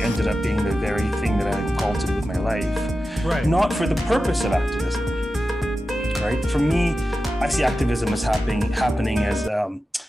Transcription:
Already playing: tine electric piano F3 G3 A#3 D4 F5 G5, alto saxophone A#4, reverse cymbal
0.04 cross-stick, snare, high conga, shaker
0.15 log drum bass C2, tine electric piano D#3 G3 A#3 D4, alto saxophone A#4, kick, shaker
0.32 shaker
0.43 log drum bass C2, open hi-hat, shaker
0.58 cross-stick, high conga, shaker
0.70 alto saxophone G4, kick, shaker
0.86 high conga, shaker
0.98 log drum bass C2, open hi-hat, low conga, shaker
1.12 cross-stick, shaker
1.24 log drum bass A#1, tine electric piano D3 G3 A#3 D4, alto saxophone F4, kick, low conga, shaker
1.31 tine electric piano D#3
1.40 shaker
1.52 alto saxophone G4, cross-stick, open hi-hat, high conga, shaker
1.67 log drum bass A#1, high conga, shaker
1.80 kick, clap, low conga, shaker
1.95 log drum bass C2, cross-stick, shaker
2.06 log drum bass C2, alto saxophone G4, kick, open hi-hat, high conga, shaker
2.22 high conga, shaker
2.33 log drum bass G#1, tine electric piano F3 A#3 C4 D#4, alto saxophone D#4, kick, shaker
2.50 shaker
2.61 log drum bass G#1, open hi-hat, shaker
2.76 cross-stick, high conga, shaker
2.89 kick, shaker
3.04 high conga, shaker
3.16 log drum bass G#1, open hi-hat, low conga, shaker
3.31 cross-stick, snare, shaker
3.42 log drum bass C2, tine electric piano F3 A#3 B3 D4, kick, low conga, shaker
3.51 tine electric piano C4
3.59 shaker
3.70 alto saxophone D#4, cross-stick, snare, open hi-hat, high conga, shaker
3.86 log drum bass G#1, high conga, shaker
3.98 log drum bass G#1, alto saxophone F4, kick, clap, low conga, shaker
4.13 cross-stick, shaker
4.24 log drum bass A#1, tine electric piano G#3 C4 D4 F4, kick, cross-stick, open hi-hat, high conga, shaker
4.40 cross-stick, snare, high conga, shaker
4.52 log drum bass A#1, alto saxophone G#4, kick, shaker
4.68 shaker
4.80 log drum bass A#1, alto saxophone A#4, open hi-hat, shaker
4.95 cross-stick, high conga, shaker
5.07 kick, shaker
5.22 high conga, shaker
5.34 log drum bass A#1, alto saxophone G#4, open hi-hat, low conga, shaker
5.49 cross-stick, shaker
5.61 log drum bass G#1, tine electric piano G#3 C4 D4 G#4, alto saxophone G#4, kick, low conga, shaker
5.77 shaker
5.89 alto saxophone C5, cross-stick, open hi-hat, high conga, shaker
6.04 log drum bass G#1, high conga, shaker
6.16 kick, clap, low conga, shaker
6.31 log drum bass A#1, cross-stick, shaker
6.43 log drum bass A#1, alto saxophone A#4, kick, open hi-hat, high conga, shaker
6.58 high conga, shaker
6.70 log drum bass G1, tine electric piano A#3 D4 F4 G4, alto saxophone G4, kick, low conga, shaker
6.86 shaker
6.98 log drum bass G1, open hi-hat, shaker
7.13 cross-stick, high conga, shaker
7.25 alto saxophone F4, kick, clap, shaker
7.40 high conga, shaker
7.53 log drum bass G1, alto saxophone G4, open hi-hat, low conga, shaker
7.67 cross-stick, snare, high conga, shaker
7.78 log drum bass A#1, tine electric piano A#3 D4 F4 A#4, kick, low conga, shaker
7.95 shaker
8.07 cross-stick, snare, open hi-hat, high conga, shaker
8.22 log drum bass G1, high conga, shaker
8.34 log drum bass G1, kick, clap, low conga, shaker
8.49 cross-stick, mid tom, shaker
8.61 log drum bass A#1, kick, cross-stick, open hi-hat, high conga, shaker
8.77 cross-stick, snare, high conga, shaker
8.88 log drum bass C2, tine electric piano A#3 D#4 G4 D5, shaker
9.04 shaker
9.16 log drum bass C2, alto saxophone D#4, open hi-hat, shaker
9.31 cross-stick, high conga, shaker
9.44 shaker

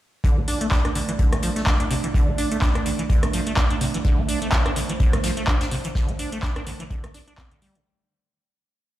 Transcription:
0.24 acid bass D3, ambient pad A3 D4 D5, kick, closed hi-hat
0.37 acid bass D4
0.48 acid bass D4, closed hi-hat, open hi-hat
0.61 acid bass A3, closed hi-hat
0.71 acid bass D4, kick, snare, clap, closed hi-hat
0.85 acid bass D4, cross-stick, closed hi-hat
0.95 acid bass D3, closed hi-hat, open hi-hat
1.09 acid bass E3, closed hi-hat
1.19 acid bass D3, kick, closed hi-hat
1.32 acid bass D4, cross-stick, closed hi-hat
1.42 acid bass F3, closed hi-hat, open hi-hat
1.56 acid bass A3, snare, closed hi-hat
1.67 acid bass D4, kick, snare, clap, closed hi-hat
1.80 acid bass D4, closed hi-hat
1.91 acid bass C3, closed hi-hat, open hi-hat
2.04 acid bass E3, closed hi-hat
2.14 acid bass D3, kick, closed hi-hat
2.28 acid bass D4
2.38 acid bass D4, closed hi-hat, open hi-hat
2.51 acid bass A3, closed hi-hat
2.62 acid bass D4, kick, snare, clap, closed hi-hat
2.75 acid bass D4, cross-stick, closed hi-hat
2.86 acid bass D3, closed hi-hat, open hi-hat
2.99 acid bass E3, closed hi-hat
3.10 acid bass D3, kick, closed hi-hat
3.23 acid bass D4, cross-stick, closed hi-hat
3.33 acid bass F3, closed hi-hat, open hi-hat
3.47 acid bass A3, closed hi-hat
3.56 acid bass D4, kick, snare, clap, closed hi-hat
3.70 acid bass D4, closed hi-hat
3.81 acid bass C3, closed hi-hat, open hi-hat
3.94 acid bass E3, closed hi-hat
4.04 acid bass D3, ambient pad C5, kick, closed hi-hat
4.18 acid bass D4
4.29 acid bass D4, closed hi-hat, open hi-hat
4.42 acid bass A3, closed hi-hat
4.52 acid bass D4, kick, snare, clap, closed hi-hat
4.66 acid bass D4, cross-stick, closed hi-hat
4.76 acid bass D3, closed hi-hat, open hi-hat
4.89 acid bass E3, closed hi-hat
5.00 acid bass D3, kick, closed hi-hat
5.13 acid bass D4, cross-stick, closed hi-hat
5.23 acid bass F3, snare, closed hi-hat, open hi-hat
5.37 acid bass A3, closed hi-hat
5.47 acid bass D4, kick, clap, closed hi-hat
5.61 acid bass D4, snare, closed hi-hat
5.71 acid bass C3, open hi-hat
5.84 acid bass E3, closed hi-hat
5.95 acid bass D3, kick, snare, closed hi-hat
6.09 acid bass D4, closed hi-hat
6.19 acid bass D4, closed hi-hat, open hi-hat
6.32 acid bass A3, closed hi-hat
6.43 acid bass D4, kick, snare, clap, closed hi-hat
6.56 acid bass D4, cross-stick, closed hi-hat
6.66 acid bass D3, closed hi-hat, open hi-hat
6.80 acid bass E3, closed hi-hat
6.91 acid bass D3, kick, closed hi-hat
7.04 acid bass D4, cross-stick, closed hi-hat
7.14 acid bass D4, closed hi-hat, open hi-hat
7.28 acid bass D4, closed hi-hat
7.38 acid bass C4, kick, snare, clap, closed hi-hat
7.51 acid bass D3, closed hi-hat
7.62 acid bass G3, closed hi-hat, open hi-hat
7.75 acid bass C3, closed hi-hat

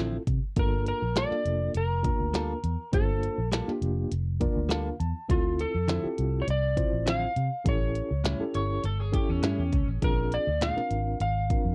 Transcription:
Already playing: fingered electric bass A1, clean electric guitar D3, reed electric piano C4 E4 F4 A4
0.00 clean electric guitar F3 C4 E4
0.27 fingered electric bass C3, kick, closed hi-hat
0.56 fingered electric bass G1, reed electric piano A#3 D4 F4 A4, electric slide guitar A#4, kick, closed hi-hat
0.87 electric slide guitar A#4, closed hi-hat
1.02 fingered electric bass A#1
1.16 clean electric guitar G3 A#3 F4 A4, electric slide guitar D5, snare, closed hi-hat
1.30 reed electric piano A#3 D4 F4 A4, muted fingered electric bass stroke, snare
1.45 fingered electric bass F1, closed hi-hat
1.75 fingered electric bass F1, electric slide guitar A#4, closed hi-hat
2.03 reed electric piano A#3 D4 F4 A#4, kick, closed hi-hat
2.20 fingered electric bass D2
2.34 clean electric guitar G3 A#3 F4 A4, snare, closed hi-hat
2.64 fingered electric bass E2, closed hi-hat
2.92 fingered electric bass G1, reed electric piano A#3 D4 F4 C5, electric slide guitar A4, kick, closed hi-hat
3.23 closed hi-hat
3.38 fingered electric bass A#1
3.52 clean electric guitar G3 A#3 F4 A4, snare, closed hi-hat
3.67 reed electric piano A#3 D4 F4 G4, muted fingered electric bass stroke, snare
3.82 fingered electric bass F1, closed hi-hat
4.12 fingered electric bass F1, closed hi-hat
4.40 reed electric piano A#3 D4 F4 A#4 D5, kick, closed hi-hat
4.56 fingered electric bass D2
4.69 clean electric guitar G3 A#3 F4 A4, reed electric piano F5, snare, closed hi-hat
5.00 fingered electric bass E2, reed electric piano A5, closed hi-hat
5.29 fingered electric bass D2, reed electric piano C4 E4 F4 A4, electric slide guitar F4, kick, closed hi-hat
5.59 electric slide guitar A4, closed hi-hat
5.75 fingered electric bass F2
5.88 clean electric guitar D3 F3 C4 E4, snare, closed hi-hat
6.03 reed electric piano C4 E4 F4 G4, muted fingered electric bass stroke
6.18 fingered electric bass C2, closed hi-hat
6.42 electric slide guitar C#5
6.47 fingered electric bass C2, electric slide guitar D5, closed hi-hat
6.77 reed electric piano C4 E4 F4 C5, kick, closed hi-hat
6.93 fingered electric bass A1
7.06 clean electric guitar D3 F3 C4 E4, electric slide guitar F5, snare, closed hi-hat
7.36 fingered electric bass C3, closed hi-hat
7.64 fingered electric bass A1, reed electric piano C#4 E4 G4 A4, kick, closed hi-hat
7.69 electric slide guitar C#5
7.95 closed hi-hat
8.11 fingered electric bass C#2
8.24 clean electric guitar A2 G3 C#4 E4, snare, closed hi-hat
8.40 reed electric piano C#4 E4 G4 A4, muted fingered electric bass stroke
8.54 fingered electric bass G1, clean electric guitar C#5, closed hi-hat
8.84 fingered electric bass G1, clean electric guitar A4, closed hi-hat
9.00 clean electric guitar G#4
9.12 reed electric piano C#4 E4 G4 A4, clean electric guitar G4, kick, closed hi-hat
9.29 fingered electric bass E2, clean electric guitar C#4
9.43 fingered electric bass G2, clean electric guitar A2 G3 C#4 E4, snare, closed hi-hat
9.58 fingered electric bass E2
9.73 fingered electric bass C#2, kick, closed hi-hat
9.87 fingered electric bass A1
10.02 fingered electric bass A#1, reed electric piano C4 D4 F4 G#4, electric slide guitar A#4, kick, closed hi-hat
10.32 electric slide guitar D5, closed hi-hat
10.47 fingered electric bass D2
10.61 clean electric guitar A#2 G#3 D4 F4, electric slide guitar F5, snare, closed hi-hat
10.76 reed electric piano C4 D4 F4 A#4, muted fingered electric bass stroke, snare
10.91 fingered electric bass G#1, closed hi-hat
11.20 fingered electric bass G#1, electric slide guitar F5, closed hi-hat
11.50 reed electric piano C4 D4 F4 A#4, kick, closed hi-hat
11.65 fingered electric bass F2

